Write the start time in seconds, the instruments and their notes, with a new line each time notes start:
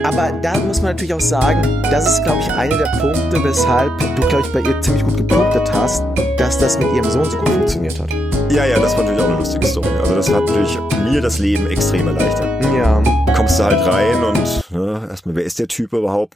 Already playing: upright bass E2, nylon-string guitar B3 C#4 E4, cuban tres G#4
0.11 nylon-string guitar B2 D#3 G#3 B3 E4, maracas
0.32 nylon-string guitar B3 E4, high conga
0.54 nylon-string guitar B2 G#3 B3 E4, high conga, claves, maracas
0.76 upright bass D#2, high conga, maracas
0.98 muted nylon-string guitar stroke, high conga, maracas
1.19 upright bass A#1, nylon-string guitar C#4 D#4 G#4, high conga, claves
1.41 upright bass G#1, nylon-string guitar D#3 G#3 C#4 D#4 G#4, cuban tres G#5, high conga, maracas
1.63 nylon-string guitar C#4 D#4 G#4, cuban tres F5, high conga, maracas
1.84 nylon-string guitar D#3 F#3 B3 D#4 G#4, cuban tres F#5, claves, maracas
2.06 nylon-string guitar B3 D#4 G#4, cuban tres E5, high conga, maracas
2.27 nylon-string guitar D#3 F#3 B3 D#4 G#4, cuban tres G#5, high conga, maracas
2.49 upright bass C#2, cuban tres F#5, high conga, maracas
2.71 cuban tres E5, muted nylon-string guitar stroke, high conga, low conga, claves, maracas
2.85 cuban tres F#5
2.92 nylon-string guitar B3 C#4 E4, high conga, low conga, maracas
3.00 cuban tres E5
3.14 upright bass E2, nylon-string guitar C#3 E3 B3 C#4 E4, cuban tres D#5, high conga, maracas
3.35 nylon-string guitar B3 C#4 E4, cuban tres C#5, high conga, claves, maracas
3.57 nylon-string guitar B2 D#3 G#3 B3 E4, cuban tres B4, high conga, maracas
3.78 nylon-string guitar G#3 B3 E4, cuban tres D#4, high conga
4.00 nylon-string guitar B2 G#3 B3 E4, cuban tres F#4, high conga, claves, maracas
4.22 upright bass D#2, cuban tres B4, high conga, maracas
4.43 cuban tres A#4, muted nylon-string guitar stroke, high conga, maracas
4.65 nylon-string guitar C#4 D#4 G#4, cuban tres D#4, high conga, claves
4.86 upright bass G#1, nylon-string guitar D#3 G#3 C#4 D#4 G#4, high conga, maracas
5.08 nylon-string guitar C#4 D#4 G#4, high conga, maracas
5.29 nylon-string guitar D#3 F#3 B3 D#4 G#4 D#5, cuban tres B3, claves, maracas
5.51 nylon-string guitar B3 D#4 G#4, cuban tres F#4, high conga
5.73 nylon-string guitar D#3 F#3 B3 D#4 G#4, cuban tres B3, high conga, maracas
5.94 upright bass C#2, high conga, maracas
6.16 nylon-string guitar C#5, muted nylon-string guitar stroke, high conga, low conga, claves, maracas
6.38 nylon-string guitar B3 C#4 E4 B4, cuban tres C#4, high conga
6.59 upright bass E2, nylon-string guitar C#3 E3 B3 C#4 E4 A#4, high conga, maracas
6.81 nylon-string guitar B3 C#4 E4 G#4, cuban tres B4, high conga, claves, maracas
7.02 nylon-string guitar B2 D#3 G#3 B3 E4, cuban tres E4, high conga, maracas
7.24 nylon-string guitar G#3 B3 E4, high conga, maracas
7.32 nylon-string guitar A#4
7.42 nylon-string guitar B2 G#4
7.46 nylon-string guitar G#3 B3 E4, cuban tres G#4, high conga, claves, maracas
7.50 nylon-string guitar F#4
7.59 nylon-string guitar G#4
7.68 upright bass D#2, high conga, maracas
7.89 muted nylon-string guitar stroke, high conga, maracas
8.10 nylon-string guitar C#4 D#4 G#4, cuban tres G#4, high conga, claves
8.32 upright bass G#1, nylon-string guitar D#3 G#3 C#4 D#4 G#4, high conga, maracas
8.54 nylon-string guitar C#4 D#4 G#4, cuban tres F#4, high conga, maracas
8.75 nylon-string guitar D#3 F#3 B3 D#4 G#4 D#5, cuban tres B3, claves, maracas
8.96 nylon-string guitar B3 D#4 G#4, cuban tres F#4, high conga, maracas
9.18 nylon-string guitar D#3 F#3 B3 D#4 G#4, cuban tres B3, high conga, maracas
9.40 upright bass C#2, high conga, maracas
9.61 nylon-string guitar C#5, muted nylon-string guitar stroke, high conga, low conga, claves, maracas
9.82 nylon-string guitar B3 C#4 E4 B4, cuban tres C#4, high conga, low conga, maracas
10.03 upright bass E2, nylon-string guitar C#3 E3 B3 C#4 E4, high conga, maracas
10.25 nylon-string guitar B3 C#4 E4 G#4, cuban tres B4, high conga, claves, maracas
10.47 nylon-string guitar B2 D#3 G#3 B3 E4, cuban tres E4, maracas
10.68 nylon-string guitar G#3 B3, high conga, maracas
10.90 nylon-string guitar B2 G#3 B3 E4, cuban tres G#4, high conga, claves, maracas
11.12 upright bass D#2, high conga, maracas
11.33 muted nylon-string guitar stroke, high conga, maracas
11.54 nylon-string guitar C#4 D#4 G#4, cuban tres G#4, high conga, claves, maracas
11.75 upright bass G#1, nylon-string guitar D#3 G#3 C#4 D#4 G#4, high conga, maracas
11.97 nylon-string guitar C#4 D#4 G#4, cuban tres F#4, high conga, maracas
12.19 nylon-string guitar D#3 F#3 B3 D#4 G#4 D#5, cuban tres B3, claves, maracas
12.41 nylon-string guitar B3 D#4 G#4, cuban tres F#4, high conga
12.62 nylon-string guitar D#3 F#3 B3 D#4 G#4, cuban tres B3, high conga, maracas
12.83 upright bass C#2, high conga, maracas
13.05 nylon-string guitar G#5, muted nylon-string guitar stroke, high conga, low conga, claves, maracas
13.26 nylon-string guitar B3 C#4 E4 F#5, cuban tres C#4, high conga, low conga
13.48 upright bass E2, nylon-string guitar C#3 E3 B3 C#4 E4, high conga, maracas
13.69 nylon-string guitar B3 C#4 E4 E5, cuban tres B4, high conga, claves, maracas
13.90 nylon-string guitar B2 D#3 G#3 B3 E4, cuban tres E4, high conga, maracas
14.12 nylon-string guitar G#3 B3 E4 D#5, high conga, maracas
14.33 nylon-string guitar B2 G#3 B3 E4, cuban tres G#4, high conga, claves, maracas
14.56 upright bass D#2, high conga, maracas